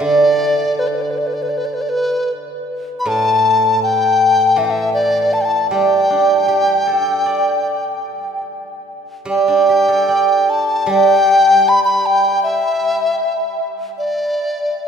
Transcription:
0.00 2.30 D3 medium
0.00 0.78 E3 soft
0.00 0.81 D5 medium
0.79 0.89 B4 medium
0.88 0.96 D5 soft
0.95 1.03 B4 soft
1.02 1.12 D5 soft
1.11 1.20 B4 soft
1.18 1.28 D5 soft
1.27 1.36 B4 medium
1.34 1.44 D5 soft
1.42 1.51 B4 medium
1.49 1.59 D5 medium
1.57 1.67 B4 soft
1.65 1.75 D5 soft
1.74 1.83 B4 medium
1.81 1.91 D5 medium
1.89 2.32 B4 medium
3.00 3.09 B5 medium
3.05 5.33 A2 medium
3.05 3.82 A5 medium
3.83 4.59 G5 medium
4.56 6.86 E3 soft
4.56 4.67 E5 medium
4.65 4.72 G5 medium
4.70 4.93 E5 medium
4.94 5.35 D5 medium
5.33 5.43 A5 medium
5.41 5.46 G5 medium
5.41 5.70 A5 medium
5.70 8.06 G3 soft
5.70 8.42 G5 medium
6.10 7.66 D4 soft
6.48 8.06 G4 soft
6.87 8.47 A4 soft
7.26 8.87 D5 soft
9.25 10.85 G3 medium
9.25 10.51 G5 medium
9.48 11.09 D4 soft
9.69 11.29 G4 soft
9.88 11.48 A4 soft
10.08 11.68 D5 soft
10.50 10.91 A5 medium
10.86 13.20 G3 medium
10.86 11.70 G5 medium
11.69 11.84 B5 medium
11.85 12.08 B5 medium
12.06 12.42 G5 medium
12.43 13.67 E5 medium
13.98 14.87 D5 medium

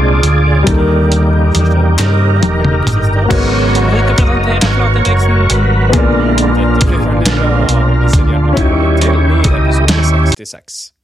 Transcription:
0.00 0.19 C2 medium
0.00 0.69 A#2 medium
0.00 0.21 G#3 soft
0.00 0.61 G#3 medium
0.00 0.21 C4 soft
0.00 0.21 D4 soft
0.00 0.62 D4 medium
0.00 0.63 F4 soft
0.00 0.65 F4 medium
0.00 0.65 G#4 medium
0.00 0.65 A#4 medium
0.00 0.71 D5 medium
0.23 0.63 D2 medium
0.23 closed hi-hat medium
0.63 1.51 D#2 medium
0.63 1.95 D#3 medium
0.63 3.24 G3 medium
0.63 3.24 A#3 soft
0.63 closed hi-hat medium
0.67 1.95 G3 soft
0.67 1.96 A#3 soft
0.67 1.97 D#4 medium
0.67 1.98 G4 medium
0.67 kick medium
0.71 0.76 A4 soft
0.78 3.30 A#4 medium
1.12 closed hi-hat soft
1.55 1.95 E2 medium
1.55 closed hi-hat medium
1.98 2.39 G2 medium
1.98 3.26 D#4 medium
1.98 3.27 G4 medium
1.98 3.29 A#4 medium
1.98 snare soft
1.98 clap medium
1.98 closed hi-hat medium
2.42 2.83 E1 medium
2.42 closed hi-hat soft
2.42 high tom medium
2.64 mid tom medium
2.86 3.27 G1 medium
2.86 closed hi-hat medium
2.86 mid tom medium
3.25 3.88 F#3 soft
3.25 3.34 A#3 soft
3.25 5.89 F#4 medium
3.29 4.14 G#1 medium
3.29 4.58 G#2 medium
3.29 3.88 C#3 soft
3.29 3.88 G#3 soft
3.29 3.89 B3 soft
3.29 5.88 B3 medium
3.29 4.58 F#4 medium
3.29 4.58 A#4 medium
3.29 5.90 A#4 medium
3.29 4.21 C#5 medium
3.29 5.91 C#5 medium
3.29 kick medium
3.29 closed hi-hat medium
3.29 crash medium
3.75 closed hi-hat soft
4.18 4.59 F#1 medium
4.18 4.60 D#5 medium
4.18 kick medium
4.18 closed hi-hat medium
4.61 5.03 G#1 medium
4.61 5.90 F#4 medium
4.61 5.90 A#4 medium
4.61 5.53 C#5 medium
4.61 snare loud
4.61 closed hi-hat medium
5.05 5.46 F#1 medium
5.05 closed hi-hat soft
5.50 5.90 G#1 medium
5.50 5.96 B4 medium
5.50 closed hi-hat medium
5.89 6.77 A#1 medium
5.89 7.21 A#2 medium
5.89 8.51 B3 medium
5.89 8.52 G#4 medium
5.93 6.53 D3 soft
5.93 6.53 G#3 soft
5.93 6.53 B3 medium
5.93 7.23 D4 medium
5.93 7.23 F4 medium
5.93 8.54 A#4 medium
5.93 6.85 A#4 medium
5.93 kick medium
5.93 closed hi-hat medium
5.97 8.55 D5 medium
6.38 closed hi-hat soft
6.81 7.22 G#1 medium
6.81 7.03 G#4 medium
6.81 kick medium
6.81 closed hi-hat medium
7.25 7.65 A#1 medium
7.25 7.66 D3 soft
7.25 7.66 G#3 soft
7.25 8.55 D4 medium
7.25 8.55 F4 soft
7.25 snare medium
7.25 closed hi-hat medium
7.29 7.67 B3 soft
7.29 8.11 A#4 medium
7.68 8.09 B1 medium
7.68 closed hi-hat soft
8.13 8.54 D2 medium
8.13 kick medium
8.13 closed hi-hat medium
8.53 9.15 D#3 medium
8.53 10.35 C#4 medium
8.53 10.35 E4 medium
8.57 9.41 D#2 medium
8.57 9.85 D#3 medium
8.57 9.15 G3 soft
8.57 9.16 C#4 medium
8.57 9.85 E4 medium
8.57 8.64 F#4 soft
8.57 9.85 G4 medium
8.57 9.48 C#5 medium
8.57 10.35 D#5 medium
8.57 kick medium
8.57 closed hi-hat medium
8.64 10.35 G4 medium
9.01 closed hi-hat soft
9.44 9.85 C#2 medium
9.44 9.90 D#5 medium
9.44 kick medium
9.44 closed hi-hat medium
9.88 10.29 D#2 medium
9.88 10.35 E4 medium
9.88 10.35 G4 medium
9.88 10.35 C#5 medium
9.88 snare medium
9.88 closed hi-hat medium
10.31 10.35 E1 medium

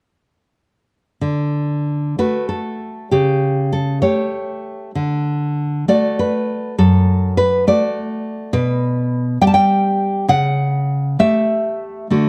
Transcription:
1.21 2.15 D3 soft
2.19 3.08 A3 soft
2.19 3.08 F#4 soft
2.19 2.48 B4 medium
2.49 3.09 A4 soft
3.11 4.01 C#3 soft
3.11 3.71 G4 medium
3.73 4.01 A4 medium
4.02 4.90 A3 soft
4.02 4.91 G4 soft
4.02 4.90 C#5 medium
4.95 5.86 D3 soft
5.88 6.75 A3 soft
5.88 6.75 F#4 soft
5.88 6.18 D5 medium
6.19 6.76 B4 medium
6.78 7.65 F#2 soft
6.78 7.36 A4 medium
7.37 7.66 B4 medium
7.67 8.50 A3 soft
7.67 8.50 F#4 soft
7.67 8.51 D5 medium
8.53 9.37 B2 medium
8.53 9.37 B4 medium
9.41 10.25 G3 soft
9.41 10.25 G4 soft
9.41 9.47 G5 medium
9.47 9.53 A5 medium
9.54 10.26 G5 medium
10.28 11.16 C#3 medium
10.28 11.16 F#5 medium
11.19 12.06 A3 soft
11.19 12.07 G4 soft
11.19 12.07 E5 medium
12.10 12.28 D3 soft
12.10 12.28 A3 soft
12.10 12.28 F#4 soft

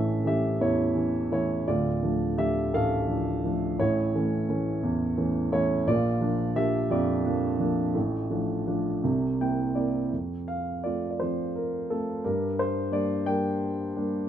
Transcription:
0.00 1.63 A1 medium
0.00 1.63 A2 medium
0.00 0.23 E3 soft
0.00 0.24 A3 soft
0.00 0.25 C#4 medium
0.00 0.22 A4 medium
0.00 0.26 E5 medium
0.25 0.81 E3 soft
0.25 0.82 A3 soft
0.25 0.82 C#4 soft
0.25 0.59 G4 medium
0.25 0.59 E5 medium
0.61 1.63 E2 medium
0.61 1.27 E4 medium
0.61 1.27 C#5 medium
0.95 1.30 E3 soft
0.95 1.30 A3 soft
0.95 1.30 C#4 soft
1.31 1.59 E3 soft
1.31 1.60 A3 soft
1.31 1.60 C#4 soft
1.31 1.65 E4 medium
1.31 1.68 C#5 medium
1.68 3.76 D1 medium
1.68 3.75 D2 medium
1.68 2.34 F4 medium
1.68 2.40 D5 medium
2.03 2.37 F3 soft
2.03 2.36 A3 soft
2.03 2.37 D4 soft
2.38 2.95 F3 soft
2.38 2.95 A3 soft
2.38 2.95 D4 soft
2.38 2.71 G4 medium
2.38 2.75 E5 medium
2.73 3.76 A1 medium
2.73 3.75 A4 medium
2.73 3.82 F5 medium
3.08 3.43 F3 soft
3.08 3.43 A3 soft
3.08 3.44 D4 soft
3.44 3.72 F3 soft
3.44 3.72 A3 soft
3.44 3.73 D4 soft
3.79 5.83 A1 medium
3.79 5.83 A2 medium
3.79 5.48 E4 medium
3.79 5.48 C#5 medium
4.15 4.48 E3 soft
4.15 4.47 A3 soft
4.15 4.48 C#4 medium
4.49 5.04 E3 soft
4.49 5.04 A3 soft
4.49 5.04 C#4 medium
4.83 5.84 E2 medium
5.17 5.50 E3 soft
5.17 5.50 A3 soft
5.17 5.51 C#4 medium
5.51 5.79 E3 soft
5.51 5.80 A3 soft
5.51 5.80 C#4 medium
5.51 5.85 E4 medium
5.51 5.88 C#5 medium
5.87 7.91 A#1 medium
5.87 7.91 A#2 medium
5.87 6.53 F4 medium
5.87 6.59 D5 medium
6.21 6.54 F3 medium
6.21 6.54 A#3 soft
6.21 6.54 D4 medium
6.55 7.11 F3 medium
6.55 7.11 A#3 soft
6.55 7.11 D4 medium
6.55 6.88 G4 medium
6.55 6.92 E5 medium
6.90 7.92 F2 medium
6.90 9.36 F4 medium
6.90 9.36 D5 medium
7.25 7.57 F3 soft
7.25 7.58 A#3 soft
7.25 7.59 D4 medium
7.59 7.88 F3 soft
7.59 7.88 A#3 soft
7.59 7.88 D4 medium
7.95 8.99 A1 medium
7.95 8.99 A2 medium
8.30 8.65 F3 soft
8.30 8.66 A3 soft
8.30 8.66 D4 medium
8.67 8.96 F3 soft
8.67 8.96 A3 soft
8.67 8.96 D4 medium
9.04 10.09 C2 medium
9.04 10.09 C3 medium
9.40 9.73 A#3 soft
9.40 9.74 C4 soft
9.40 9.74 E4 soft
9.40 9.74 G5 medium
9.75 10.04 A#3 soft
9.75 10.05 C4 soft
9.75 10.05 E4 soft
9.75 10.09 D5 medium
10.13 12.20 F2 soft
10.48 10.82 F5 medium
10.84 11.54 A3 soft
10.84 11.20 C4 soft
10.84 11.20 F4 soft
10.84 11.09 D5 medium
11.11 11.19 D5 soft
11.20 11.89 F3 soft
11.20 11.89 C4 soft
11.20 11.89 F4 soft
11.20 11.56 C5 medium
11.56 11.91 A#4 medium
11.90 12.24 A3 soft
11.90 12.24 C4 soft
11.90 12.24 F4 soft
11.90 12.25 A4 medium
12.24 14.26 G2 medium
12.24 12.90 D4 soft
12.24 13.22 G4 soft
12.24 12.59 A#4 medium
12.59 12.90 C5 medium
12.91 13.25 G3 soft
12.91 13.25 A#3 soft
12.91 13.26 D4 soft
12.91 13.25 D5 medium
13.26 13.93 G3 soft
13.26 13.93 A#3 soft
13.26 13.94 D4 soft
13.26 14.26 A#4 medium
13.26 14.25 D5 medium
13.26 14.00 G5 medium
13.96 14.29 G3 soft
13.96 14.29 A#3 soft
13.96 14.29 D4 soft

